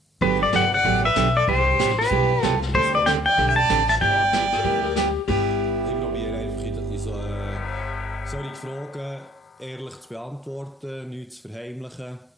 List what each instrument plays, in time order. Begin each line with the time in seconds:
0.21 upright bass G1, steel-string acoustic guitar D3 F#3 B3 D4 G4, fiddle G4, pedal steel guitar B4, brush sweep, kick
0.42 fiddle A4, pedal steel guitar D5
0.53 upright bass G1, steel-string acoustic guitar D3 F#3 B3 D4 G4, fiddle D5, pedal steel guitar F#5, snare, hi-hat pedal
0.74 fiddle D5, pedal steel guitar F#5
0.84 upright bass A1, steel-string acoustic guitar D3 F#3 B3 D4 G4, brush sweep, kick
1.05 fiddle B4, pedal steel guitar E5
1.16 upright bass B1, steel-string acoustic guitar D3 F#3 B3 D4 G4, snare, hi-hat pedal
1.37 fiddle A4, pedal steel guitar D5
1.47 upright bass C2, steel-string acoustic guitar C3 G3 B3 E4 G4, fiddle G4, pedal steel guitar C5, brush sweep, kick
1.79 upright bass A1, steel-string acoustic guitar C3 G3 B3 E4 G4, snare, hi-hat pedal
1.90 snare
1.99 fiddle G4, pedal steel guitar B4, snare
2.11 upright bass B1, steel-string acoustic guitar C3 G3 B3 E4 G4, brush sweep, kick
2.43 upright bass C2, steel-string acoustic guitar C3 G3 B3 E4 G4, fiddle F4, pedal steel guitar A4, snare, hi-hat pedal
2.62 snare
2.74 upright bass D2, steel-string acoustic guitar D3 G3 C4 D4 G4, fiddle A4, pedal steel guitar C5, brush sweep, kick
2.94 fiddle B4, pedal steel guitar D5
3.06 steel-string acoustic guitar D3 G3 C4 D4 G4, fiddle D5, pedal steel guitar G5, snare, hi-hat pedal
3.26 fiddle D5, pedal steel guitar G5
3.38 upright bass B1, steel-string acoustic guitar D3 G3 C4 D4 G4, brush sweep, kick
3.49 fiddle E5, pedal steel guitar G5
3.56 fiddle D5, pedal steel guitar A5
3.69 upright bass A1, steel-string acoustic guitar D3 G3 C4 D4 G4, snare, hi-hat pedal
3.89 fiddle E5, pedal steel guitar A5, snare
4.01 upright bass G1, steel-string acoustic guitar G3 B3 E4 G4, fiddle D5, pedal steel guitar G5, brush sweep, kick
4.33 steel-string acoustic guitar G3 B3 E4 G4, snare, hi-hat pedal
4.52 electric slide guitar G4 A#4, snare
4.63 upright bass D2, steel-string acoustic guitar G3 B3 E4 G4, electric slide guitar G4 A#4, brush sweep, kick
4.83 electric slide guitar G4 A#4
4.96 steel-string acoustic guitar G3 B3 E4 G4, electric slide guitar G4, snare, hi-hat pedal
5.28 upright bass G1, steel-string acoustic guitar G3 B3 E4 G4, electric slide guitar G4, kick, crash
5.48 cymbal swell